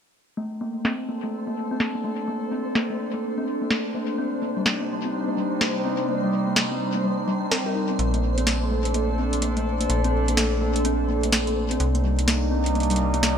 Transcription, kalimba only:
0.37 0.48 A3 medium
0.61 0.72 A#3 medium
0.85 0.99 C4 medium
1.09 1.20 A#3 medium
1.23 1.30 A3 medium
1.47 1.54 A#3 medium
1.71 1.80 C4 medium
1.95 2.02 A#3 medium
2.04 2.15 A3 medium
2.28 2.39 A#3 medium
2.51 2.66 C4 medium
2.75 2.86 A#3 medium
2.90 2.97 A3 medium
3.14 3.21 A#3 medium
3.38 3.46 C4 medium
3.61 3.68 A#3 medium
3.71 3.82 A3 medium
3.94 4.05 A#3 medium
4.18 4.32 C4 medium
4.42 4.53 A#3 medium
4.57 4.63 G3 medium
4.81 4.87 A#3 medium
5.04 5.13 C4 medium
5.28 5.35 A#3 medium
5.37 5.48 G3 medium
5.61 5.72 A#3 medium
5.85 5.99 C4 medium
6.09 6.20 A#3 medium
6.23 6.30 G3 medium
6.47 6.54 A#3 medium
6.71 6.80 C4 medium
6.95 7.02 A#3 medium
7.04 7.15 G3 medium
7.28 7.39 G3 loud
7.51 7.62 C4 medium
7.66 7.73 A#4 medium
7.75 7.86 D#4 medium
7.90 7.99 C4 medium
8.14 8.21 A#3 medium
8.38 8.46 C4 medium
8.61 8.68 A#3 medium
8.71 8.82 A3 medium
8.94 9.05 A#3 medium
9.18 9.32 C4 medium
9.42 9.53 A#3 medium
9.57 9.63 A3 medium
9.81 9.87 A#3 medium
10.04 10.13 C4 medium
10.28 10.35 A#3 medium
10.37 10.48 A3 medium
10.61 10.72 A#3 medium
10.85 10.99 C4 medium
11.09 11.20 A#3 medium
11.23 11.30 A3 medium
11.47 11.54 A#3 medium
11.71 11.80 C4 medium
11.95 12.02 A#3 medium
12.04 12.15 G3 medium
12.28 12.39 A#3 medium
12.51 12.66 C4 medium
12.75 12.86 A#3 medium
12.90 12.97 G3 medium
13.14 13.21 A#3 medium

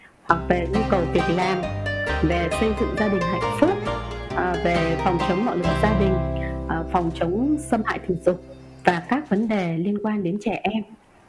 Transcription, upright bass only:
0.30 1.27 C2 loud
1.63 1.96 G1 medium
2.08 2.46 D2 medium
2.53 2.91 C2 medium
2.98 3.30 A#1 medium
3.42 3.80 G#1 medium
3.86 4.24 A#1 medium
4.31 5.28 C2 medium
5.64 9.48 C2 loud

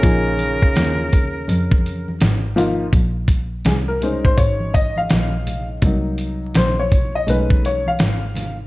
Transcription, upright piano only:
0.02 1.02 F3 medium
0.02 1.03 A#3 medium
0.02 1.03 D#4 medium
0.02 1.03 G#4 medium
2.56 2.84 F3 medium
2.56 2.84 A#3 medium
2.56 2.84 D#4 medium
2.56 2.85 F4 medium
3.66 3.71 G#4 medium
3.88 4.25 A#4 medium
4.02 5.78 G#3 medium
4.02 5.79 C#4 soft
4.02 5.79 D#4 medium
4.02 4.24 C5 medium
4.25 4.38 C5 medium
4.37 4.75 C#5 medium
4.74 4.97 D#5 loud
4.98 5.65 F5 loud
5.83 6.87 F#3 medium
5.83 6.87 A#3 soft
5.83 6.88 D#4 medium
6.57 6.79 C5 medium
6.79 7.12 C#5 medium
7.15 7.28 D#5 medium
7.27 7.79 G#3 medium
7.27 7.79 A3 medium
7.27 7.79 C#4 medium
7.27 7.79 D#4 medium
7.27 7.65 B4 medium
7.66 7.88 C#5 medium
7.88 8.55 F5 loud

